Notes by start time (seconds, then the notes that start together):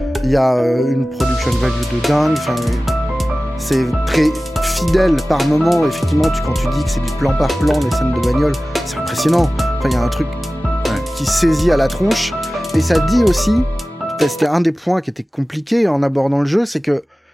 Already playing: D4 D5
0.06 E2
0.15 E1, cross-stick, closed hi-hat
0.58 E4 E5
0.78 B3 B4
1.20 A1 C3 E3 A3 E4 E5 E6, closed hi-hat, downlifter
1.41 E2 C5 C6
1.52 A1, closed hi-hat
1.63 D5 D6
1.83 closed hi-hat
2.04 snare, closed hi-hat
2.25 E2 E5 E6
2.36 closed hi-hat
2.46 A1 D5 D6
2.57 closed hi-hat
2.62 closed hi-hat
2.67 A1, closed hi-hat
2.73 closed hi-hat
2.87 A1 E5 E6, closed hi-hat
3.09 C5 C6
3.20 A1, closed hi-hat
3.30 D5 D6
3.72 closed hi-hat
3.93 A1 E5 E6
4.13 C5 C6, snare
4.25 closed hi-hat
4.35 closed hi-hat, open hi-hat
4.46 closed hi-hat
4.56 E1 B2 E3 G#3 E5 E6, closed hi-hat
4.77 G#1 C5 C6
4.88 E1, closed hi-hat
4.98 D5 D6
5.18 closed hi-hat
5.40 snare, closed hi-hat
5.51 G#1
5.61 E5 E6
5.72 closed hi-hat
5.77 E1
5.82 D5 D6
5.93 closed hi-hat
5.98 closed hi-hat
6.03 E2, closed hi-hat
6.08 closed hi-hat
6.24 E1 E5 E6, closed hi-hat
6.45 E2 C5 C6
6.56 E1, closed hi-hat
6.65 D5 D6
6.77 E2
6.87 E1
7.08 closed hi-hat
7.29 E1 E5 E6
7.49 G#2 B4 B5, snare
7.61 B1, closed hi-hat
7.67 cross-stick, closed hi-hat
7.74 closed hi-hat
7.82 B2, closed hi-hat
7.91 A1 C3 A3 E5 E6, closed hi-hat
8.12 E2 C5 C6
8.23 A1, closed hi-hat
8.34 D5 D6
8.54 closed hi-hat
8.75 snare, closed hi-hat
8.96 E2 E5 E6
9.08 closed hi-hat
9.17 A1 D5 D6
9.29 closed hi-hat
9.33 closed hi-hat
9.38 A1, closed hi-hat
9.44 closed hi-hat
9.59 A1 E5 E6, closed hi-hat
9.80 C5 C6
9.91 A1, closed hi-hat
10.01 D5 D6
10.44 closed hi-hat
10.64 A1 E5 E6
10.84 C5 C6, snare
10.96 closed hi-hat
11.06 closed hi-hat, open hi-hat
11.17 closed hi-hat
11.27 E1 B2 G#3 E4 E5 E6, closed hi-hat
11.48 G#1 C5 C6
11.59 E1, closed hi-hat
11.69 D5 D6
11.90 closed hi-hat
12.11 snare, closed hi-hat
12.22 G#1
12.32 E5 E6
12.43 closed hi-hat
12.48 E1
12.54 D5 D6
12.64 closed hi-hat
12.69 closed hi-hat
12.74 E2, closed hi-hat
12.80 closed hi-hat
12.95 E1 E5 E6, closed hi-hat
13.16 E2 C5 C6
13.27 E1, closed hi-hat
13.37 D5 D6
13.48 E2
13.58 E1
13.79 closed hi-hat
14.01 E5 E6
14.21 B4 B5, snare
14.32 closed hi-hat
14.39 cross-stick, closed hi-hat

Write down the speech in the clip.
il y a euh, une production value de dingue. Enfin, c'est très fidèle par moment. Effectivement, tu, quand tu dis que c'est du plan par plan, les scènes de bagnole, c'est impressionnant. Enfin, il y a un truc Ouais. qui saisit à la tronche. Et ça dit aussi, enfin, c'était un des points qui était compliqué en abordant le jeu, c'est que